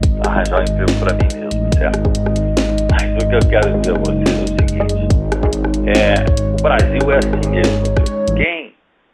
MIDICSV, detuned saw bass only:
0, 0, Header, 1, 2, 480
1, 0, Start_track
1, 0, Tempo, 422535
1, 39, Time_signature, 4, 2, 24, 8
1, 9592, End_track
2, 0, Start_track
2, 0, Title_t, "Detuned saw bass"
2, 0, Program_c, 0, 39
2, 36, Note_on_c, 0, 32, 99
2, 500, Note_off_c, 0, 32, 0
2, 518, Note_on_c, 0, 32, 98
2, 1461, Note_off_c, 0, 32, 0
2, 1718, Note_on_c, 0, 33, 92
2, 1941, Note_off_c, 0, 33, 0
2, 1957, Note_on_c, 0, 32, 97
2, 2420, Note_off_c, 0, 32, 0
2, 2440, Note_on_c, 0, 32, 103
2, 3382, Note_off_c, 0, 32, 0
2, 3401, Note_on_c, 0, 32, 91
2, 3862, Note_off_c, 0, 32, 0
2, 3879, Note_on_c, 0, 32, 104
2, 4342, Note_off_c, 0, 32, 0
2, 4363, Note_on_c, 0, 30, 96
2, 5783, Note_off_c, 0, 30, 0
2, 5798, Note_on_c, 0, 32, 104
2, 6261, Note_off_c, 0, 32, 0
2, 6280, Note_on_c, 0, 32, 96
2, 7222, Note_off_c, 0, 32, 0
2, 7237, Note_on_c, 0, 32, 92
2, 7700, Note_off_c, 0, 32, 0
2, 7719, Note_on_c, 0, 32, 101
2, 8181, Note_off_c, 0, 32, 0
2, 8203, Note_on_c, 0, 32, 102
2, 9143, Note_off_c, 0, 32, 0
2, 9399, Note_on_c, 0, 33, 100
2, 9592, Note_off_c, 0, 33, 0
2, 9592, End_track
0, 0, End_of_file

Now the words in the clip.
arranjar um emprego para mim mesmo, certo? Mas o que eu quero dizer a vocês é o seguinte: é, o Brasil é assim mesmo, viu? Quem